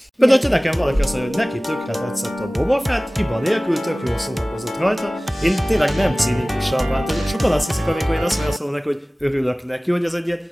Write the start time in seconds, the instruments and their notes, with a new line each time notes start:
0.43 analog synth pad G3 A#3 D4 A#4, tine electric piano D4 G4 A#4, kick, closed hi-hat
0.73 tine electric piano D4 G4 A#4, kick, closed hi-hat
1.04 tine electric piano D4 G4 A#4, closed hi-hat
1.34 tine electric piano D4 G4 A#4, closed hi-hat
1.64 tine electric piano D4 G4 A#4, closed hi-hat
1.94 tine electric piano D4 G4 C5, closed hi-hat
2.25 tine electric piano D4 G4 A#4, closed hi-hat
2.55 tine electric piano D4 G4 A#4, kick, closed hi-hat
2.85 analog synth pad G3 C#4 E4 A4, tine electric piano C#4 E4 A4, kick, closed hi-hat
3.16 tine electric piano C#4 E4 A4, kick, closed hi-hat
3.46 tine electric piano C#4 E4 A4, closed hi-hat
3.76 tine electric piano C#4 E4 A4, closed hi-hat
4.06 tine electric piano C#4 E4 A4, kick, closed hi-hat
4.37 tine electric piano C#4 E4 A4, kick, closed hi-hat
4.67 tine electric piano C#4 E4 A4, closed hi-hat
4.98 tine electric piano C#4 E4 A4, closed hi-hat
5.28 analog synth bass G1, analog synth pad D3 G3 A#3 G4, tine electric piano A#3 D4 G4, clean electric guitar G4, grand piano D5, kick, closed hi-hat, crash
5.58 analog synth bass G1, tine electric piano A#3 D4 G4, clean electric guitar G4, kick, closed hi-hat
5.73 grand piano G5
5.88 analog synth bass G1, tine electric piano A#3 D4 G4, clean electric guitar A4, snare, clap, closed hi-hat
6.19 analog synth bass A1, tine electric piano A#3 D4 G4, grand piano F5, closed hi-hat
6.49 analog synth bass G1, tine electric piano A#3 D4 F#4, clean electric guitar G4, closed hi-hat
6.79 analog synth bass G1, tine electric piano A#3 D4 G4, grand piano F5, closed hi-hat
7.10 analog synth bass G1, tine electric piano A#3 D4 G4, grand piano D5, snare, clap, closed hi-hat
7.40 analog synth bass G1, tine electric piano A#3 D4 G4, kick, open hi-hat
7.70 analog synth bass A1, analog synth pad C#3 A3 E4, tine electric piano C#4 E4 A4, clean electric guitar G4, grand piano C#5, kick, closed hi-hat
8.00 analog synth bass A1, tine electric piano C#4 E4 A4, clean electric guitar G4, kick, closed hi-hat
8.16 grand piano F5
8.31 analog synth bass A1, tine electric piano C#4 E4 A4, clean electric guitar A4, snare, clap, closed hi-hat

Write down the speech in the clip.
Például, ha nekem valaki azt mondja, hogy neki tökre tetszett a Boba Fett, hiba nélkül, tök jól szórakozott rajta, én tényleg nem cínikusan vált. Sokan azt hiszik, amikor én azt mondom neki, hogy örülök neki, hogy ez egy ilyen